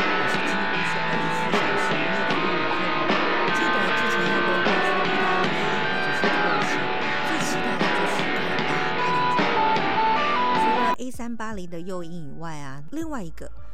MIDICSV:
0, 0, Header, 1, 5, 480
1, 0, Start_track
1, 0, Key_signature, 1, "minor"
1, 0, Tempo, 785340
1, 1408, Time_signature, 4, 2, 24, 8
1, 6687, End_track
2, 0, Start_track
2, 0, Title_t, "Lead electric guitar"
2, 0, Program_c, 0, 29
2, 0, Note_on_c, 0, 81, 100
2, 193, Note_off_c, 0, 81, 0
2, 1407, Note_on_c, 0, 70, 81
2, 1411, Note_on_c, 0, 79, 96
2, 1642, Note_off_c, 0, 79, 0
2, 1647, Note_off_c, 0, 70, 0
2, 1657, Note_on_c, 0, 70, 77
2, 1660, Note_on_c, 0, 79, 88
2, 1876, Note_off_c, 0, 70, 0
2, 1887, Note_off_c, 0, 79, 0
2, 1895, Note_on_c, 0, 70, 80
2, 1898, Note_on_c, 0, 79, 86
2, 2115, Note_off_c, 0, 70, 0
2, 2125, Note_off_c, 0, 79, 0
2, 2130, Note_on_c, 0, 76, 82
2, 2135, Note_on_c, 0, 81, 88
2, 2352, Note_off_c, 0, 76, 0
2, 2364, Note_off_c, 0, 81, 0
2, 2371, Note_on_c, 0, 76, 81
2, 2378, Note_on_c, 0, 81, 98
2, 2593, Note_off_c, 0, 76, 0
2, 2603, Note_off_c, 0, 81, 0
2, 2609, Note_on_c, 0, 76, 83
2, 2612, Note_on_c, 0, 81, 81
2, 2832, Note_off_c, 0, 76, 0
2, 2841, Note_on_c, 0, 73, 75
2, 2842, Note_off_c, 0, 81, 0
2, 2845, Note_on_c, 0, 82, 84
2, 3067, Note_off_c, 0, 73, 0
2, 3079, Note_off_c, 0, 82, 0
2, 3085, Note_on_c, 0, 73, 72
2, 3089, Note_on_c, 0, 82, 87
2, 3309, Note_off_c, 0, 73, 0
2, 3319, Note_off_c, 0, 82, 0
2, 3326, Note_on_c, 0, 79, 80
2, 3334, Note_on_c, 0, 83, 92
2, 3550, Note_off_c, 0, 79, 0
2, 3563, Note_off_c, 0, 83, 0
2, 3569, Note_on_c, 0, 79, 104
2, 4034, Note_off_c, 0, 79, 0
2, 5490, Note_on_c, 0, 71, 97
2, 5721, Note_off_c, 0, 71, 0
2, 5735, Note_on_c, 0, 70, 99
2, 5845, Note_off_c, 0, 70, 0
2, 5845, Note_on_c, 0, 69, 93
2, 5962, Note_off_c, 0, 69, 0
2, 5974, Note_on_c, 0, 67, 88
2, 6086, Note_off_c, 0, 67, 0
2, 6088, Note_on_c, 0, 69, 102
2, 6203, Note_off_c, 0, 69, 0
2, 6211, Note_on_c, 0, 74, 100
2, 6330, Note_off_c, 0, 74, 0
2, 6330, Note_on_c, 0, 71, 89
2, 6454, Note_off_c, 0, 71, 0
2, 6454, Note_on_c, 0, 69, 86
2, 6566, Note_off_c, 0, 69, 0
2, 6579, Note_on_c, 0, 71, 82
2, 6687, Note_off_c, 0, 71, 0
2, 6687, End_track
3, 0, Start_track
3, 0, Title_t, "Distorted electric guitar"
3, 0, Program_c, 1, 30
3, 0, Note_on_c, 1, 45, 80
3, 0, Note_on_c, 1, 54, 92
3, 184, Note_off_c, 1, 45, 0
3, 185, Note_off_c, 1, 54, 0
3, 211, Note_on_c, 1, 45, 64
3, 214, Note_on_c, 1, 52, 81
3, 425, Note_off_c, 1, 45, 0
3, 427, Note_off_c, 1, 52, 0
3, 447, Note_on_c, 1, 45, 79
3, 451, Note_on_c, 1, 52, 94
3, 879, Note_off_c, 1, 45, 0
3, 881, Note_off_c, 1, 52, 0
3, 928, Note_on_c, 1, 45, 84
3, 930, Note_on_c, 1, 54, 94
3, 1143, Note_off_c, 1, 45, 0
3, 1145, Note_off_c, 1, 54, 0
3, 1166, Note_on_c, 1, 45, 78
3, 1171, Note_on_c, 1, 52, 77
3, 1383, Note_off_c, 1, 45, 0
3, 1385, Note_off_c, 1, 52, 0
3, 1408, Note_on_c, 1, 46, 83
3, 1412, Note_on_c, 1, 53, 88
3, 1840, Note_off_c, 1, 46, 0
3, 1842, Note_off_c, 1, 53, 0
3, 1886, Note_on_c, 1, 46, 82
3, 1888, Note_on_c, 1, 55, 90
3, 2103, Note_off_c, 1, 46, 0
3, 2104, Note_off_c, 1, 55, 0
3, 2127, Note_on_c, 1, 46, 72
3, 2128, Note_on_c, 1, 53, 83
3, 2343, Note_off_c, 1, 46, 0
3, 2344, Note_off_c, 1, 53, 0
3, 2365, Note_on_c, 1, 46, 90
3, 2368, Note_on_c, 1, 53, 93
3, 2798, Note_off_c, 1, 46, 0
3, 2799, Note_off_c, 1, 53, 0
3, 2844, Note_on_c, 1, 46, 86
3, 2847, Note_on_c, 1, 55, 100
3, 3062, Note_off_c, 1, 46, 0
3, 3063, Note_off_c, 1, 55, 0
3, 3086, Note_on_c, 1, 46, 70
3, 3088, Note_on_c, 1, 53, 85
3, 3302, Note_off_c, 1, 46, 0
3, 3303, Note_off_c, 1, 53, 0
3, 3327, Note_on_c, 1, 40, 72
3, 3330, Note_on_c, 1, 47, 92
3, 3759, Note_off_c, 1, 40, 0
3, 3760, Note_off_c, 1, 47, 0
3, 3805, Note_on_c, 1, 40, 83
3, 3807, Note_on_c, 1, 49, 87
3, 4022, Note_off_c, 1, 40, 0
3, 4023, Note_off_c, 1, 49, 0
3, 4046, Note_on_c, 1, 40, 78
3, 4049, Note_on_c, 1, 47, 80
3, 4262, Note_off_c, 1, 40, 0
3, 4264, Note_off_c, 1, 47, 0
3, 4286, Note_on_c, 1, 40, 83
3, 4288, Note_on_c, 1, 47, 89
3, 4718, Note_off_c, 1, 40, 0
3, 4719, Note_off_c, 1, 47, 0
3, 4766, Note_on_c, 1, 40, 94
3, 4768, Note_on_c, 1, 49, 89
3, 4982, Note_off_c, 1, 40, 0
3, 4983, Note_off_c, 1, 49, 0
3, 5004, Note_on_c, 1, 40, 72
3, 5007, Note_on_c, 1, 47, 82
3, 5221, Note_off_c, 1, 40, 0
3, 5222, Note_off_c, 1, 47, 0
3, 5243, Note_on_c, 1, 40, 76
3, 5248, Note_on_c, 1, 47, 90
3, 5676, Note_off_c, 1, 40, 0
3, 5679, Note_off_c, 1, 47, 0
3, 5724, Note_on_c, 1, 40, 80
3, 5725, Note_on_c, 1, 49, 96
3, 5941, Note_off_c, 1, 40, 0
3, 5941, Note_off_c, 1, 49, 0
3, 5964, Note_on_c, 1, 40, 71
3, 5967, Note_on_c, 1, 47, 74
3, 6181, Note_off_c, 1, 40, 0
3, 6182, Note_off_c, 1, 47, 0
3, 6205, Note_on_c, 1, 40, 77
3, 6210, Note_on_c, 1, 47, 97
3, 6637, Note_off_c, 1, 40, 0
3, 6639, Note_off_c, 1, 47, 0
3, 6687, End_track
4, 0, Start_track
4, 0, Title_t, "Picked electric bass"
4, 0, Program_c, 2, 34
4, 0, Note_on_c, 2, 42, 92
4, 434, Note_off_c, 2, 42, 0
4, 453, Note_on_c, 2, 40, 86
4, 916, Note_off_c, 2, 40, 0
4, 932, Note_on_c, 2, 36, 92
4, 1395, Note_off_c, 2, 36, 0
4, 1407, Note_on_c, 2, 34, 87
4, 1873, Note_off_c, 2, 34, 0
4, 1887, Note_on_c, 2, 33, 90
4, 2353, Note_off_c, 2, 33, 0
4, 2361, Note_on_c, 2, 31, 86
4, 2830, Note_off_c, 2, 31, 0
4, 2842, Note_on_c, 2, 30, 95
4, 3310, Note_off_c, 2, 30, 0
4, 3326, Note_on_c, 2, 31, 80
4, 3792, Note_off_c, 2, 31, 0
4, 3801, Note_on_c, 2, 35, 90
4, 4269, Note_off_c, 2, 35, 0
4, 4282, Note_on_c, 2, 38, 91
4, 4749, Note_off_c, 2, 38, 0
4, 4764, Note_on_c, 2, 43, 99
4, 5230, Note_off_c, 2, 43, 0
4, 5250, Note_on_c, 2, 40, 82
4, 5713, Note_off_c, 2, 40, 0
4, 5723, Note_on_c, 2, 42, 91
4, 6190, Note_off_c, 2, 42, 0
4, 6206, Note_on_c, 2, 43, 89
4, 6671, Note_off_c, 2, 43, 0
4, 6687, End_track
5, 0, Start_track
5, 0, Title_t, "Drums"
5, 209, Note_on_c, 9, 36, 88
5, 210, Note_on_c, 9, 46, 66
5, 270, Note_off_c, 9, 36, 0
5, 271, Note_off_c, 9, 46, 0
5, 450, Note_on_c, 9, 46, 79
5, 511, Note_off_c, 9, 46, 0
5, 690, Note_on_c, 9, 36, 74
5, 690, Note_on_c, 9, 46, 51
5, 751, Note_off_c, 9, 36, 0
5, 751, Note_off_c, 9, 46, 0
5, 930, Note_on_c, 9, 46, 76
5, 938, Note_on_c, 9, 38, 112
5, 991, Note_off_c, 9, 46, 0
5, 999, Note_off_c, 9, 38, 0
5, 1168, Note_on_c, 9, 46, 60
5, 1169, Note_on_c, 9, 36, 83
5, 1229, Note_off_c, 9, 46, 0
5, 1230, Note_off_c, 9, 36, 0
5, 1295, Note_on_c, 9, 38, 35
5, 1356, Note_off_c, 9, 38, 0
5, 1405, Note_on_c, 9, 46, 72
5, 1409, Note_on_c, 9, 36, 111
5, 1467, Note_off_c, 9, 46, 0
5, 1470, Note_off_c, 9, 36, 0
5, 1649, Note_on_c, 9, 46, 54
5, 1710, Note_off_c, 9, 46, 0
5, 1886, Note_on_c, 9, 46, 72
5, 1893, Note_on_c, 9, 38, 111
5, 1947, Note_off_c, 9, 46, 0
5, 1955, Note_off_c, 9, 38, 0
5, 2122, Note_on_c, 9, 46, 55
5, 2126, Note_on_c, 9, 36, 92
5, 2183, Note_off_c, 9, 46, 0
5, 2187, Note_off_c, 9, 36, 0
5, 2365, Note_on_c, 9, 46, 74
5, 2426, Note_off_c, 9, 46, 0
5, 2602, Note_on_c, 9, 46, 58
5, 2605, Note_on_c, 9, 36, 78
5, 2663, Note_off_c, 9, 46, 0
5, 2667, Note_off_c, 9, 36, 0
5, 2843, Note_on_c, 9, 46, 80
5, 2851, Note_on_c, 9, 38, 110
5, 2905, Note_off_c, 9, 46, 0
5, 2912, Note_off_c, 9, 38, 0
5, 3086, Note_on_c, 9, 36, 86
5, 3086, Note_on_c, 9, 46, 63
5, 3147, Note_off_c, 9, 36, 0
5, 3148, Note_off_c, 9, 46, 0
5, 3214, Note_on_c, 9, 38, 34
5, 3275, Note_off_c, 9, 38, 0
5, 3326, Note_on_c, 9, 36, 117
5, 3327, Note_on_c, 9, 46, 76
5, 3387, Note_off_c, 9, 36, 0
5, 3388, Note_off_c, 9, 46, 0
5, 3565, Note_on_c, 9, 46, 57
5, 3626, Note_off_c, 9, 46, 0
5, 3803, Note_on_c, 9, 46, 86
5, 3811, Note_on_c, 9, 38, 115
5, 3865, Note_off_c, 9, 46, 0
5, 3872, Note_off_c, 9, 38, 0
5, 4043, Note_on_c, 9, 46, 66
5, 4045, Note_on_c, 9, 36, 90
5, 4104, Note_off_c, 9, 46, 0
5, 4106, Note_off_c, 9, 36, 0
5, 4286, Note_on_c, 9, 46, 81
5, 4347, Note_off_c, 9, 46, 0
5, 4413, Note_on_c, 9, 38, 33
5, 4474, Note_off_c, 9, 38, 0
5, 4525, Note_on_c, 9, 46, 57
5, 4526, Note_on_c, 9, 36, 79
5, 4586, Note_off_c, 9, 46, 0
5, 4587, Note_off_c, 9, 36, 0
5, 4766, Note_on_c, 9, 46, 81
5, 4773, Note_on_c, 9, 38, 112
5, 4827, Note_off_c, 9, 46, 0
5, 4835, Note_off_c, 9, 38, 0
5, 5007, Note_on_c, 9, 36, 92
5, 5008, Note_on_c, 9, 46, 62
5, 5069, Note_off_c, 9, 36, 0
5, 5069, Note_off_c, 9, 46, 0
5, 5136, Note_on_c, 9, 38, 35
5, 5197, Note_off_c, 9, 38, 0
5, 5248, Note_on_c, 9, 36, 113
5, 5251, Note_on_c, 9, 46, 75
5, 5309, Note_off_c, 9, 36, 0
5, 5312, Note_off_c, 9, 46, 0
5, 5490, Note_on_c, 9, 46, 54
5, 5551, Note_off_c, 9, 46, 0
5, 5729, Note_on_c, 9, 46, 75
5, 5737, Note_on_c, 9, 38, 116
5, 5790, Note_off_c, 9, 46, 0
5, 5798, Note_off_c, 9, 38, 0
5, 5968, Note_on_c, 9, 36, 92
5, 5969, Note_on_c, 9, 46, 55
5, 6029, Note_off_c, 9, 36, 0
5, 6030, Note_off_c, 9, 46, 0
5, 6212, Note_on_c, 9, 46, 71
5, 6273, Note_off_c, 9, 46, 0
5, 6448, Note_on_c, 9, 36, 82
5, 6449, Note_on_c, 9, 46, 55
5, 6509, Note_off_c, 9, 36, 0
5, 6511, Note_off_c, 9, 46, 0
5, 6687, End_track
0, 0, End_of_file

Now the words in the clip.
也是几乎是二十四小时营业服务旅客的哦。记得之前要规划去意大利啊，或者是土耳其，最期待的就是可以搭阿联酋航空。除了 A 三八零的诱因以外啊，另外一个。